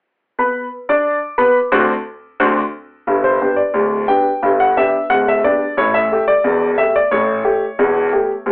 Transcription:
grand piano
0.38 B3 B4 B5
0.89 D4 D5 D6
1.38 B3 B4 B5
1.72 D2 C4 D4 F#4
2.40 D2 C4 D4 F#4
3.07 G1 G2
3.24 C5
3.41 B3 D4 G4
3.56 D5
3.74 D1 D2
4.08 B3 D4 G4 G5
4.43 G1 G2
4.60 F#5
4.77 B3 D4 G4 E5
5.10 D1 D2 F#5
5.28 E5
5.44 B3 D4 G4 D5
5.77 A1 A2 C#5
5.94 E5
6.12 A3 G4
6.28 D5
6.44 E1 E2
6.78 A3 G4 E5
6.96 D5
7.11 A1 A2 C#5
7.45 A3 G4
7.79 E1 E2
8.13 A3 G4
8.46 D1 D2

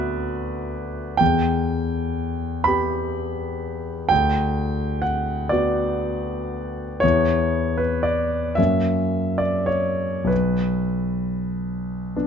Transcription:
grand piano
Already playing: D2 B3 F#4 B4 D5 E5 F#5
1.17 E2 G5
2.64 B3 G4 B5
4.09 D2 G5
5.02 F#5
5.49 B3 F#4 D5
7.00 E2 B3 E4 C#5
7.77 B4
8.03 D5
8.55 F#2 A#3 C#4 E5
9.38 D5
9.66 C#5
10.24 B1 B4
12.16 B3 D4

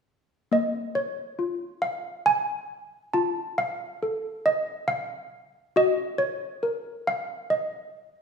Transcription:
handbells
0.52 A#3 D#5
0.95 C#5
1.39 F4
1.82 F5
2.26 G#5
3.14 F4 A5
3.58 F5
4.03 A4
4.46 D#5
4.88 F5
5.76 F#4 D#5
6.18 C#5
6.63 A#4
7.07 F5
7.50 D#5

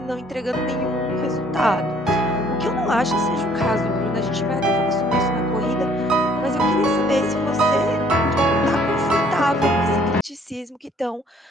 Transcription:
grand piano
Already playing: F#1 F#2 C#3 F#3 A#3 F#4 G#4 F#5 G#5
0.53 B1 B2 D#4 B4 D#5
0.69 D#3
0.82 F#3
0.95 B3
1.09 F#3
1.22 D#3
1.34 F#3
1.47 D#3
1.57 F#3 F#4 D#5 F#5
1.72 D#3
1.83 F#3
1.97 B3
2.07 B1 B2 G#4 E5 G#5
2.21 E3
2.35 G#3
2.48 B3
2.61 E4
2.73 B3
2.86 G#3
2.99 E3
3.11 G#3 B4 G#5 B5
3.26 B3
3.38 E4
3.51 B3
3.60 B1 B2 E4 B4 E5
3.75 E3
3.88 G3
4.00 B3
4.14 G3
4.26 E3
4.39 G3
4.52 E3
4.62 G3 G4 E5 G5
4.77 E3
4.89 G3
5.01 B3
5.11 B1 B2 B4 F#5 B5
5.25 D#3
5.38 F#3
5.50 B3
5.63 D#4
5.75 F#4
5.88 D#4
5.99 B3
6.10 D#4 D#5 B5 D#6
6.25 F#4
6.36 D#4
6.49 B3
6.60 G#1 G#2 B4 G#5 B5
6.75 D#3
6.84 G#3 C#5 C#6
6.99 B3
7.10 D#4
7.22 G#4
7.35 D#4
7.48 B3
7.59 D#4 D#5 B5 D#6
7.74 G#4
7.87 D#4
8.00 B3
8.10 E1 E2 E5 C#6 E6
8.25 C#3
8.37 E3 C#5 G#5 C#6
8.51 G#3
8.64 C#4
8.76 E4
8.88 G#4
9.00 E4
9.10 G#4 E5 C#6 E6
9.26 E4
9.39 C#4
9.51 G#3
9.62 F1 F2 G#4 F5 G#5
9.77 F3
9.88 G#3
10.02 B3
10.14 F#2

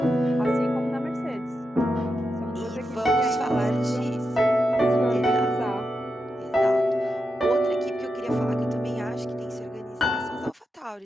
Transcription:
upright piano
Already playing: E4 C#5
0.02 C#3 E3 B3
0.45 C#4 A4
1.76 F#2 E3 A#3
3.05 A4 F#5
3.50 B2 A3 D4
4.36 A4 E5
4.73 E5
4.79 B2 A3 D4 F#4 D5
5.24 A4 F#5
6.54 G4 E5
7.41 F#4 D5
8.28 B2 A3 D4
10.01 A5 F#6
10.46 B2 A3 D4

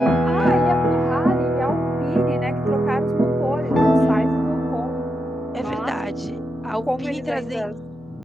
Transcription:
grand piano
Already playing: B4 E5 G#5
0.06 E2
0.45 B2
0.84 E3
1.26 B2
1.69 E3
2.15 B2
2.65 G#3
3.19 B2
3.71 A1 E2
3.76 E3 C4 A5
3.81 A4 E5

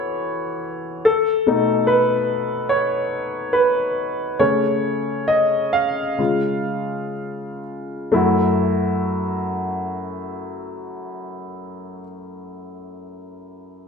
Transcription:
grand piano
Already playing: B4 C#5
1.05 A4
1.47 B2 A3 D#4
1.87 B4
2.69 C#5
3.53 B4
4.39 C#3 A3 C#4 C#5
5.28 D#5
5.73 F5
6.18 C#3 G#3 F4
8.12 F#2 A3 E4
8.16 F#4

